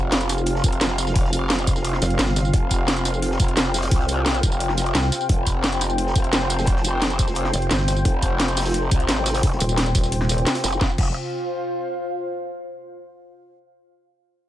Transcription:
Already playing: wobble bass F1, analog synth pad C3 C4 F4 F5, ambient pad F5
0.12 snare, closed hi-hat
0.21 closed hi-hat
0.29 snare, closed hi-hat, tambourine
0.38 tambourine
0.46 closed hi-hat
0.56 snare
0.64 wobble bass F1, kick, closed hi-hat, tambourine
0.72 closed hi-hat
0.81 snare, closed hi-hat
0.98 closed hi-hat, tambourine
1.07 snare, tambourine
1.16 kick, closed hi-hat
1.25 snare
1.33 closed hi-hat, tambourine
1.50 snare, closed hi-hat
1.59 closed hi-hat
1.67 kick, closed hi-hat, tambourine
1.76 snare, tambourine
1.85 closed hi-hat
1.93 snare
2.02 wobble bass F1, snare, closed hi-hat, tambourine
2.10 closed hi-hat
2.18 wobble bass G1, snare, closed hi-hat
2.28 snare
2.36 snare, closed hi-hat, tambourine
2.45 tambourine
2.54 wobble bass F1, ambient pad G5, kick, closed hi-hat
2.70 kick, closed hi-hat, tambourine
2.88 snare, closed hi-hat
2.97 closed hi-hat
3.05 snare, closed hi-hat, tambourine
3.14 tambourine
3.22 closed hi-hat
3.31 snare
3.39 wobble bass F1, kick, closed hi-hat, tambourine
3.48 closed hi-hat
3.56 snare, closed hi-hat
3.74 snare, closed hi-hat, tambourine
3.82 snare, closed hi-hat, tambourine
3.91 wobble bass C2, kick, closed hi-hat
4.00 snare
4.08 closed hi-hat, tambourine
4.26 snare, closed hi-hat
4.35 closed hi-hat
4.43 wobble bass F1, kick, closed hi-hat, tambourine
4.52 tambourine
4.60 closed hi-hat
4.69 snare
4.77 snare, closed hi-hat, tambourine
4.86 closed hi-hat
4.95 wobble bass C2, snare, closed hi-hat
5.04 snare
5.12 snare, closed hi-hat, tambourine
5.21 tambourine
5.29 wobble bass F1, analog synth pad C5, kick, closed hi-hat
5.47 kick, closed hi-hat, tambourine
5.63 snare, closed hi-hat
5.72 closed hi-hat
5.81 snare, closed hi-hat, tambourine
5.90 tambourine
5.98 closed hi-hat
6.07 snare
6.16 wobble bass F1, kick, closed hi-hat, tambourine
6.24 closed hi-hat
6.32 snare, closed hi-hat
6.50 closed hi-hat, tambourine
6.59 snare, tambourine
6.66 kick, closed hi-hat
6.76 snare
6.84 closed hi-hat, tambourine
7.02 snare, closed hi-hat
7.10 closed hi-hat
7.19 kick, closed hi-hat, tambourine
7.28 snare, tambourine
7.35 closed hi-hat
7.45 snare
7.53 wobble bass F1, snare, closed hi-hat, tambourine
7.62 closed hi-hat
7.71 wobble bass G1, snare, closed hi-hat
7.79 snare
7.88 snare, closed hi-hat, tambourine
7.97 tambourine
8.05 wobble bass F1, kick, closed hi-hat
8.22 kick, closed hi-hat, tambourine
8.39 snare, closed hi-hat
8.48 closed hi-hat
8.56 snare, closed hi-hat, tambourine
8.61 snare, closed hi-hat
8.65 snare, closed hi-hat, tambourine
8.69 snare, closed hi-hat
8.74 closed hi-hat
8.91 wobble bass C2, kick, closed hi-hat, tambourine
9.00 closed hi-hat
9.09 wobble bass G#1, snare, closed hi-hat
9.26 snare, closed hi-hat, tambourine
9.34 snare, closed hi-hat, tambourine
9.43 kick, closed hi-hat
9.52 snare
9.60 wobble bass D#1, closed hi-hat, tambourine
9.69 closed hi-hat, tambourine
9.78 snare, closed hi-hat
9.86 closed hi-hat
9.95 wobble bass D#1, kick, closed hi-hat, tambourine
10.03 snare, tambourine
10.12 closed hi-hat
10.21 snare
10.29 snare, closed hi-hat, tambourine
10.38 closed hi-hat
10.46 snare, closed hi-hat
10.55 snare, closed hi-hat
10.64 wobble bass F1, snare, closed hi-hat, tambourine
10.72 tambourine
10.81 wobble bass F1, analog synth pad C3 C4 F4 F5, ambient pad F4, kick, snare
10.86 ambient pad C5
10.91 ambient pad F5
10.98 wobble bass F1, kick, crash

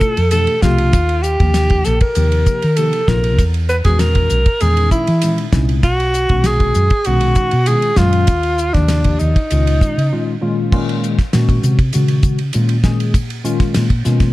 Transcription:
Already playing: tine electric piano B2 A3 D4 E4 F4, alto saxophone A4
0.00 kick, hi-hat pedal
0.17 fingered electric bass F2, ride
0.31 tine electric piano B2 E3 A3 D4 G4, alto saxophone A4, hi-hat pedal, ride
0.47 ride
0.62 fingered electric bass C2, tine electric piano B2 F3 A3 D4 G4, alto saxophone F4, kick, snare, hi-hat pedal
0.78 ride
0.93 fingered electric bass D#2, kick, hi-hat pedal, ride
1.09 ride
1.23 alto saxophone G4, hi-hat pedal
1.40 fingered electric bass D#2, tine electric piano C3 F3 A#3 D#4 G4, kick, ride
1.54 snare, hi-hat pedal, ride
1.70 kick, ride
1.84 fingered electric bass A#1, alto saxophone A4, snare, hi-hat pedal
2.01 alto saxophone A#4, kick, ride
2.15 fingered electric bass D#2, tine electric piano C3 F3 A#3 D#4 G4, hi-hat pedal, ride
2.32 ride
2.46 kick, hi-hat pedal
2.62 fingered electric bass D#3, ride
2.76 tine electric piano C3 F3 A#3 D#4 G4, alto saxophone A4, hi-hat pedal, ride
2.93 ride
3.08 fingered electric bass A#1, tine electric piano C3 F3 A#3 D#4 F4, alto saxophone A#4, kick, snare, hi-hat pedal
3.24 ride
3.38 fingered electric bass E2, kick, hi-hat pedal, ride
3.54 ride
3.69 alto saxophone B4, hi-hat pedal
3.85 fingered electric bass E2, tine electric piano A#2 D#3 G#3 C#4 F#4, alto saxophone G#4, kick, snare, ride
3.99 alto saxophone A#4, snare, hi-hat pedal, ride
4.15 kick, ride
4.30 fingered electric bass B1, hi-hat pedal
4.46 kick, ride
4.60 fingered electric bass E2, tine electric piano A#2 D#3 G#3 C#4 D#4, alto saxophone G#4, hi-hat pedal, ride
4.77 ride
4.91 alto saxophone E4, kick, hi-hat pedal
5.07 fingered electric bass E3, ride
5.22 tine electric piano A#2 D#3 G#3 C#4 D#4, hi-hat pedal, ride
5.38 ride
5.52 fingered electric bass C2, tine electric piano A#2 G#3 C#4 D#4 E4, kick, snare, hi-hat pedal
5.69 ride
5.83 fingered electric bass B1, alto saxophone F#4, kick, hi-hat pedal, ride
6.00 ride
6.14 hi-hat pedal
6.29 fingered electric bass B1, tine electric piano A#2 D#3 G#3 C#4 F#4, kick, ride
6.44 alto saxophone G#4, snare, hi-hat pedal, ride
6.60 kick, ride
6.74 fingered electric bass F#2, hi-hat pedal
6.90 kick, ride
7.04 fingered electric bass B1, tine electric piano A#2 D#3 G#3 C#4 D#4, alto saxophone F#4, hi-hat pedal, ride
7.21 ride
7.35 kick, hi-hat pedal
7.51 fingered electric bass B2, ride
7.66 tine electric piano A#2 D#3 G#3 C#4 F4, alto saxophone G#4, hi-hat pedal, ride
7.82 ride
7.96 fingered electric bass F#2, tine electric piano A#2 D#3 F#3 G#3 C#4, alto saxophone F4, kick, snare, hi-hat pedal
8.13 ride
8.27 fingered electric bass D#2, kick, hi-hat pedal, ride
8.43 ride
8.58 hi-hat pedal
8.73 fingered electric bass D#2, tine electric piano C3 D#3 F3 A#3 G4, alto saxophone D4, kick, snare, ride
8.88 snare, hi-hat pedal, ride
9.04 kick, ride
9.19 fingered electric bass D#2, alto saxophone D#4, hi-hat pedal
9.36 kick, ride
9.51 fingered electric bass C#2, tine electric piano A#2 D#3 G#3 C#4 F4, hi-hat pedal, ride
9.67 ride
9.81 kick, hi-hat pedal
9.98 fingered electric bass C#3, ride
10.13 tine electric piano A#2 D#3 G#3 C#4 F4
10.41 tine electric piano A#2 D#3 G#3 C#4 F4
10.72 tine electric piano A#2 D#3 G#3 C#4 F4, kick, crash
10.89 ride
11.04 hi-hat pedal
11.19 kick, snare, ride
11.33 tine electric piano A#2 D#3 G#3 C#4 F#4, fingered electric bass A#2, snare, hi-hat pedal, ride
11.49 kick, ride
11.63 fingered electric bass C3, hi-hat pedal
11.79 kick, ride
11.93 tine electric piano A#2 D#3 G#3 C#4 F#4, fingered electric bass C#3, hi-hat pedal, ride
12.08 ride
12.23 kick, hi-hat pedal
12.39 ride
12.53 tine electric piano A#2 D#3 G#3 C#4 F4, fingered electric bass A#2, hi-hat pedal, ride
12.69 ride
12.83 tine electric piano A#2 D#3 G#3 C#4 G#4, kick, snare, hi-hat pedal
13.00 ride
13.14 kick, hi-hat pedal, ride
13.30 ride
13.44 tine electric piano A#2 D#3 G#3 C#4 F4, hi-hat pedal
13.60 kick, snare, ride
13.74 fingered electric bass A#2, snare, hi-hat pedal, ride
13.90 kick, ride
14.05 fingered electric bass B2, tine electric piano D#3 G#3 A#3 C#4 F4, snare, hi-hat pedal
14.20 kick, snare, ride

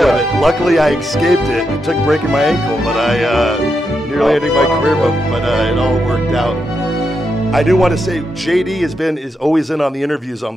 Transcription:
0.04 double bass section G1, viola section B3 D4, violin section G4 G5, cello section B4
0.30 double bass section G1, viola section B3 D4
0.44 violin section F#4 F#5
0.58 double bass section G1, viola section B3 D4, violin section E4 E5, cello section G4
0.85 double bass section G1, viola section B3 D4, violin section D4 D5
1.13 double bass section G1, viola section B3 D4, cello section E4, violin section G4 G5
1.41 double bass section G1, viola section B3 D4
1.54 violin section E4 E5
1.68 double bass section G1, viola section B3 D4, violin section D4 D5, cello section D4
1.82 violin section G4 G5
1.96 double bass section G1, viola section B3 D4
2.09 violin section F#4 F#5
2.22 double bass section A1, viola section G3 C#4, cello section C#4, violin section E4 E5
2.37 violin section F#4 F#5
2.50 double bass section A1, viola section G3 C#4
2.63 violin section G4 G5
2.77 double bass section A1, viola section G3 C#4, cello section E4, violin section A4 A5
2.91 violin section F#4 F#5
3.06 double bass section A1, viola section G3 C#4
3.18 violin section E4 E5
3.31 double bass section D2, viola section F#3 D4, violin section D4 D5, cello section F#4
3.59 double bass section D2, viola section F#3 D4, cello section G4
3.86 double bass section D2, viola section F#3 D4, cello section A4
4.14 double bass section D2, viola section F#3 D4, cello section F#4
4.41 double bass section G1, viola section E3 E4, cello section E4, violin section B4 B5
4.82 violin section A4 A5
4.96 viola section E3 E4, violin section G4 G5
5.23 violin section E4 E5
5.52 violin section A4 A5
5.80 violin section G4 G5
6.08 viola section E3 E4, violin section E4 E5
6.36 viola section D4, violin section F#4 F#5
6.67 double bass section A1, viola section E3 C#4, cello section C#4, violin section F#4 F#5
7.25 viola section A3, violin section E4 E5
7.71 viola section G3
7.85 viola section F#3
8.15 viola section E3
8.44 viola section A3
8.91 viola section F#3

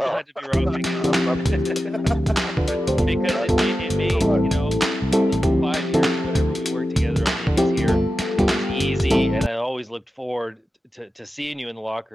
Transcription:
0.53 fretless electric bass D2, fm electric piano F3 C4 E4 G4, kick, closed hi-hat
0.84 muted fretless electric bass stroke, snare, closed hi-hat
1.03 fretless electric bass D3, fm electric piano F3 C4 E4 G4, closed hi-hat
1.14 snare, clap, closed hi-hat
1.35 muted fretless electric bass stroke
1.46 fretless electric bass D2, kick, closed hi-hat
1.65 closed hi-hat
1.76 closed hi-hat
2.06 fretless electric bass D2, kick, closed hi-hat
2.26 kick, closed hi-hat
2.37 snare, clap, closed hi-hat
2.57 fretless electric bass D3, fm electric piano F4 B4, kick
2.68 fm electric piano A4 D5, closed hi-hat
2.87 fretless electric bass D2, fm electric piano G4 C5, closed hi-hat
2.98 fretless electric bass G1, fm electric piano G3 B3 F4 A4, kick, closed hi-hat
3.29 muted fretless electric bass stroke, snare, closed hi-hat
3.48 fretless electric bass G2, fm electric piano G3 B3 F4 A4, kick, closed hi-hat
3.59 snare, clap, closed hi-hat
3.79 muted fretless electric bass stroke
3.90 fretless electric bass G1, closed hi-hat
4.10 kick, closed hi-hat
4.21 fretless electric bass A1, fm electric piano G3 C4 E4 A4, closed hi-hat
4.51 fretless electric bass A1, kick, closed hi-hat
4.71 closed hi-hat
4.81 muted fretless electric bass stroke, snare, clap, closed hi-hat
5.02 fretless electric bass C2
5.12 fm electric piano G3 C4 E4 A4, closed hi-hat
5.32 fretless electric bass A1, closed hi-hat
5.43 fretless electric bass D2, fm electric piano F3 C4 E4 G4, kick, closed hi-hat
5.74 muted fretless electric bass stroke, snare, closed hi-hat
5.93 fretless electric bass D3, fm electric piano F3 C4 E4 A4, closed hi-hat
6.04 snare, clap, closed hi-hat
6.25 muted fretless electric bass stroke
6.35 fretless electric bass D2, kick, closed hi-hat
6.55 closed hi-hat
6.66 closed hi-hat
6.96 fretless electric bass D2, kick, closed hi-hat
7.16 kick, closed hi-hat
7.26 snare, clap, closed hi-hat
7.47 fretless electric bass D3, kick
7.57 fm electric piano F3 C4 E4 G4, closed hi-hat
7.77 fretless electric bass D2, closed hi-hat
7.88 fretless electric bass G1, fm electric piano G3 B3 F4 A4, kick, closed hi-hat
8.19 muted fretless electric bass stroke, snare, closed hi-hat
8.38 fretless electric bass G2, fm electric piano G3 B3 F4 G4, kick, closed hi-hat
8.49 snare, clap, closed hi-hat
8.70 muted fretless electric bass stroke
8.80 fretless electric bass G1, closed hi-hat
9.00 kick, closed hi-hat
9.10 fretless electric bass A1, fm electric piano G3 C4 E4 A4, closed hi-hat
9.41 fretless electric bass A1, kick, closed hi-hat

